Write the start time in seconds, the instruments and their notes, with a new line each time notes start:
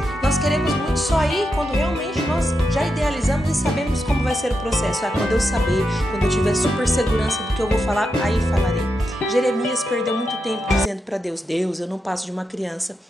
Already playing: clean electric guitar E2 E3 G3 G4 A4
0.02 clean electric guitar C4, trumpet F#4, kick, closed hi-hat
0.22 fretless electric bass G1, clean electric guitar G2 D4 F#4, kick, closed hi-hat
0.27 trumpet F#4
0.45 fretless electric bass G1, clean electric guitar B3, closed hi-hat
0.55 fretless electric bass B1
0.66 fretless electric bass G1, clean electric guitar D3 D4 D5, trumpet G4, snare, closed hi-hat
0.87 fretless electric bass E2, clean electric guitar B3 B4, kick, closed hi-hat
1.08 fretless electric bass D2, clean electric guitar B3 D5, trumpet D4, kick, closed hi-hat
1.19 clean electric guitar D4
1.29 clean electric guitar G2 B3 G5, closed hi-hat
1.41 clean electric guitar D4
1.51 clean electric guitar B3, kick, closed hi-hat
1.63 clean electric guitar D4
1.73 fretless electric bass C2, clean electric guitar C3 E4 C5, kick, closed hi-hat
1.95 clean electric guitar A3 B4, closed hi-hat
2.16 fretless electric bass C3, clean electric guitar E3 E4 C5, snare, closed hi-hat
2.27 fretless electric bass E2
2.38 clean electric guitar A3, kick, closed hi-hat
2.59 clean electric guitar D4 B4, kick, closed hi-hat
2.68 fretless electric bass A1
2.80 fretless electric bass A1, clean electric guitar G2 E4 A4, closed hi-hat
3.02 clean electric guitar D4, kick, snare, closed hi-hat
3.24 fretless electric bass G1, clean electric guitar G2 F#4, kick, closed hi-hat
3.44 fretless electric bass G1, clean electric guitar B3, closed hi-hat
3.55 fretless electric bass B1
3.65 fretless electric bass G1, clean electric guitar D3 E4 D5, snare, closed hi-hat
3.77 clean electric guitar F#4
3.87 fretless electric bass E2, clean electric guitar B3 B4, kick, snare, closed hi-hat
4.08 fretless electric bass D2, clean electric guitar D4 D5, kick, closed hi-hat
4.30 clean electric guitar G2 G5, closed hi-hat
4.50 clean electric guitar D4, kick, closed hi-hat
4.72 fretless electric bass A1, clean electric guitar A2 G4 C5, trumpet A4, kick, closed hi-hat
4.94 clean electric guitar G3 B4, closed hi-hat
5.14 fretless electric bass A2, clean electric guitar E3 G4 C5, trumpet C5, snare, closed hi-hat
5.25 fretless electric bass C2
5.36 clean electric guitar G3, kick, closed hi-hat
5.57 clean electric guitar C4 B4, trumpet C5, kick, closed hi-hat
5.68 fretless electric bass G1
5.78 fretless electric bass A1, clean electric guitar E2 G4 A4, trumpet B4, closed hi-hat
6.00 clean electric guitar C4, trumpet A4, kick, snare, closed hi-hat
6.21 fretless electric bass G1, clean electric guitar G2 D3 B3 D4 F#4, trumpet F#4, kick, closed hi-hat
6.41 fretless electric bass G1, clean electric guitar B3, closed hi-hat
6.53 fretless electric bass B1
6.63 fretless electric bass G1, clean electric guitar D3 E4 D5, trumpet G4, snare, closed hi-hat
6.85 fretless electric bass E2, clean electric guitar B3 B4, trumpet G4, kick, closed hi-hat
7.07 fretless electric bass D2, clean electric guitar D4 D5, trumpet F#4, kick, snare, closed hi-hat
7.28 clean electric guitar G2 D4 G5, closed hi-hat
7.50 clean electric guitar D4, kick, closed hi-hat
7.70 fretless electric bass C2, clean electric guitar C3 E4 C5, kick, closed hi-hat
7.92 clean electric guitar A3 B4, closed hi-hat
8.13 fretless electric bass C3, clean electric guitar E3 E4 C5, snare, closed hi-hat
8.23 fretless electric bass E2
8.35 clean electric guitar A3, kick, snare, closed hi-hat
8.56 clean electric guitar D4 B4, kick, closed hi-hat
8.67 fretless electric bass A1
8.77 fretless electric bass C2, clean electric guitar G2 E4 A4, closed hi-hat
8.99 clean electric guitar B3, kick, closed hi-hat
9.12 clean electric guitar D4
9.21 clean electric guitar D3 G3 C4 E4 G4
9.43 clean electric guitar C4
9.64 clean electric guitar G3 E4 D5
9.86 clean electric guitar C4 B4
10.07 clean electric guitar F#3 D5
10.28 clean electric guitar E3 G5
10.48 clean electric guitar D3
10.69 fretless electric bass C2, overdriven electric guitar C3 G3 C4 E4, trumpet D4, clean electric guitar G4, kick, crash